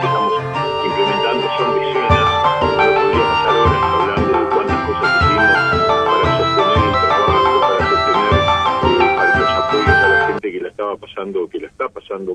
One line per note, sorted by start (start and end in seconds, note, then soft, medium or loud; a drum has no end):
0.01 0.10 C3 medium
0.01 0.11 F3 medium
0.01 0.10 A3 medium
0.01 0.08 F4 medium
0.01 0.07 D6 medium
0.06 0.26 F4 soft
0.06 0.37 C6 medium
0.11 0.29 F3 soft
0.11 0.28 A3 soft
0.27 0.36 F3 soft
0.27 0.37 A3 soft
0.27 0.36 F4 soft
0.36 0.53 C3 medium
0.36 0.54 F3 soft
0.36 0.55 A3 medium
0.36 0.55 F4 medium
0.54 0.62 A#2 medium
0.54 0.63 D3 medium
0.54 0.63 D4 medium
0.54 0.61 G4 medium
0.54 1.71 A#5 loud
0.62 0.81 D3 soft
0.62 0.80 D4 soft
0.62 0.77 G4 soft
0.79 0.88 D3 soft
0.79 0.89 D4 soft
0.79 0.88 G4 soft
0.88 1.04 A#2 medium
0.88 1.05 D3 medium
0.88 1.06 D4 medium
0.88 1.07 G4 medium
1.06 1.14 A#2 medium
1.06 1.15 D3 medium
1.06 1.15 D4 medium
1.06 1.13 G4 medium
1.14 1.33 D3 soft
1.14 1.32 D4 soft
1.14 1.30 G4 medium
1.31 1.40 D3 soft
1.31 1.41 D4 medium
1.31 1.40 G4 medium
1.39 1.56 A#2 medium
1.39 1.57 D3 medium
1.39 1.58 D4 medium
1.39 1.58 G4 medium
1.57 1.66 A#2 medium
1.57 1.66 D3 medium
1.57 1.66 D4 medium
1.57 1.64 G4 medium
1.65 1.85 D3 soft
1.65 1.84 D4 medium
1.65 1.82 G4 medium
1.83 1.92 D3 soft
1.83 1.93 D4 soft
1.83 1.92 G4 soft
1.91 2.08 A#2 medium
1.91 2.09 D3 medium
1.91 2.10 D4 medium
1.91 2.11 G4 medium
2.09 2.42 A#2 medium
2.09 2.43 D3 medium
2.09 2.44 D4 medium
2.09 2.46 G4 medium
2.09 2.45 D5 loud
2.09 2.42 D6 loud
2.09 bodhran loud
2.27 bodhran medium
2.43 2.61 A#2 medium
2.43 2.62 D3 medium
2.43 2.61 D4 medium
2.43 2.60 G4 medium
2.43 2.60 C5 medium
2.43 2.63 C6 loud
2.43 bodhran medium
2.61 2.97 A#2 medium
2.61 2.97 D3 medium
2.61 2.96 D4 medium
2.61 2.96 G4 medium
2.61 2.79 A#4 medium
2.61 2.78 A#5 loud
2.61 bodhran medium
2.78 2.96 G4 medium
2.78 2.98 G5 medium
2.78 bodhran medium
2.96 3.13 D3 soft
2.96 3.14 D4 medium
2.96 3.13 G4 medium
2.96 3.14 A4 medium
2.96 3.15 A5 medium
2.96 bodhran medium
3.13 3.45 A#2 medium
3.13 3.47 D3 medium
3.13 3.48 D4 medium
3.13 3.49 G4 medium
3.13 3.49 A#4 medium
3.13 3.19 C6 loud
3.13 bodhran medium
3.18 3.47 A#5 loud
3.31 bodhran soft
3.47 3.64 A#2 medium
3.47 3.65 D3 medium
3.47 3.66 D4 medium
3.47 3.66 G4 medium
3.47 3.65 D5 medium
3.47 3.66 D6 medium
3.47 bodhran medium
3.64 3.97 G2 medium
3.64 4.00 E3 medium
3.64 4.01 C4 medium
3.64 4.01 G4 medium
3.64 4.01 C5 medium
3.64 4.04 C6 medium
3.64 bodhran medium
3.83 bodhran medium
3.98 4.16 G2 medium
3.98 4.17 E3 medium
3.98 4.16 C4 medium
3.98 4.16 G4 medium
3.98 bodhran medium
4.17 4.52 G2 medium
4.17 4.53 E3 medium
4.17 4.52 C4 medium
4.17 4.49 G4 medium
4.17 bodhran medium
4.34 bodhran medium
4.50 4.67 E3 medium
4.50 4.68 C4 medium
4.50 4.68 G4 medium
4.50 bodhran medium
4.67 5.01 G2 medium
4.67 5.03 E3 medium
4.67 5.04 C4 medium
4.67 5.04 G4 medium
4.67 bodhran medium
4.86 bodhran soft
5.02 5.20 G2 medium
5.02 5.20 E3 medium
5.02 5.21 C4 medium
5.02 5.22 G4 medium
5.02 5.19 F5 medium
5.02 5.23 F6 loud
5.02 bodhran medium
5.20 5.53 C3 medium
5.20 5.55 E3 medium
5.20 5.55 A3 medium
5.20 5.57 E4 medium
5.20 5.38 E5 loud
5.20 5.38 E6 loud
5.20 bodhran medium
5.38 5.56 G5 loud
5.38 5.57 G6 loud
5.38 bodhran medium
5.54 5.72 C3 medium
5.54 5.72 E3 medium
5.54 5.71 A3 medium
5.54 5.70 E4 medium
5.54 5.71 F5 medium
5.54 5.75 F6 loud
5.54 bodhran medium
5.71 6.08 C3 medium
5.71 6.09 E3 medium
5.71 6.06 A3 medium
5.71 6.05 E4 medium
5.71 5.88 E5 medium
5.71 5.91 E6 loud
5.71 bodhran medium
5.89 6.07 D5 medium
5.89 6.07 D6 loud
5.89 bodhran medium
6.06 6.23 E3 soft
6.06 6.24 A3 soft
6.06 6.23 E4 medium
6.06 6.24 C5 medium
6.06 6.26 C6 loud
6.06 bodhran medium
6.23 6.56 C3 medium
6.23 6.58 E3 medium
6.23 6.58 A3 medium
6.23 6.60 E4 medium
6.23 6.60 E5 medium
6.23 6.61 E6 loud
6.23 bodhran medium
6.41 bodhran soft
6.57 6.73 C3 medium
6.57 6.74 E3 medium
6.57 6.75 A3 medium
6.57 6.76 E4 medium
6.57 6.77 D5 medium
6.57 6.78 D6 loud
6.57 bodhran medium
6.74 7.08 G2 medium
6.74 7.09 E3 medium
6.74 7.10 C4 medium
6.74 7.12 G4 medium
6.74 6.93 C5 medium
6.74 6.95 C6 loud
6.74 bodhran loud
6.93 7.09 E5 medium
6.93 7.12 E6 loud
7.09 7.27 G2 medium
7.09 7.28 E3 medium
7.09 7.27 C4 medium
7.09 7.26 G4 medium
7.09 7.28 D5 medium
7.09 7.29 D6 loud
7.09 bodhran medium
7.27 7.63 G2 medium
7.27 7.63 E3 medium
7.27 7.62 C4 medium
7.27 7.61 G4 medium
7.27 7.60 C5 medium
7.27 7.34 D6 medium
7.27 bodhran loud
7.33 7.64 C6 loud
7.46 bodhran medium
7.61 7.78 E3 soft
7.61 7.79 C4 soft
7.61 7.79 G4 soft
7.61 7.78 D5 medium
7.61 7.80 D6 medium
7.61 bodhran medium
7.79 8.11 G2 medium
7.79 8.12 E3 medium
7.79 8.13 C4 medium
7.79 8.15 G4 medium
7.79 8.15 E5 medium
7.79 7.85 G6 loud
7.79 bodhran medium
7.84 8.16 E6 loud
7.97 bodhran soft
8.12 8.29 G2 medium
8.12 8.30 E3 medium
8.12 8.31 C4 medium
8.12 8.31 G4 medium
8.12 8.32 C5 medium
8.12 8.33 C6 medium
8.12 bodhran medium
8.30 8.63 G2 medium
8.30 8.65 E3 medium
8.30 8.66 C4 medium
8.30 8.68 G4 medium
8.30 8.64 D5 medium
8.30 8.68 D6 loud
8.30 bodhran loud
8.48 bodhran medium
8.65 8.83 G2 medium
8.65 8.82 E3 medium
8.65 8.81 C4 medium
8.65 8.80 G4 medium
8.65 8.82 C5 medium
8.65 8.83 C6 loud
8.65 bodhran medium
8.81 9.18 G2 medium
8.81 9.18 E3 medium
8.81 9.17 C4 medium
8.81 9.16 G4 medium
8.81 8.99 A#4 medium
8.81 9.02 A#5 loud
8.81 bodhran medium
8.99 9.16 G4 medium
8.99 9.18 G5 medium
8.99 bodhran medium
9.16 9.34 E3 soft
9.16 9.35 C4 medium
9.16 9.34 G4 medium
9.16 9.35 G5 medium
9.16 9.36 G6 loud
9.16 bodhran medium
9.34 9.67 G2 medium
9.34 9.68 E3 medium
9.34 9.69 C4 medium
9.34 9.71 G4 medium
9.34 9.67 E5 medium
9.34 9.41 G6 loud
9.34 bodhran medium
9.40 9.69 E6 loud
9.52 bodhran soft
9.68 9.85 G2 medium
9.68 9.86 E3 medium
9.68 9.87 C4 medium
9.68 9.87 G4 medium
9.68 9.87 E5 medium
9.68 9.86 E6 medium
9.68 bodhran medium
9.86 10.19 A#2 medium
9.86 10.20 D3 medium
9.86 10.21 A3 medium
9.86 10.23 G4 medium
9.86 10.02 G5 medium
9.86 10.23 G6 loud
9.86 bodhran medium
10.04 10.24 F5 medium
10.04 10.08 G5 medium
10.04 bodhran medium
10.20 10.38 A#2 medium
10.20 10.38 D3 medium
10.20 10.37 A3 medium
10.20 10.36 G4 medium
10.20 bodhran medium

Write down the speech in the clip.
que estamos implementando, son decenas, uno podría pasar horas hablando de cuántas cosas hicimos para sostener el trabajo, para sostener eh, para los apoyos a la gente que la estaba pasando, que la está pasando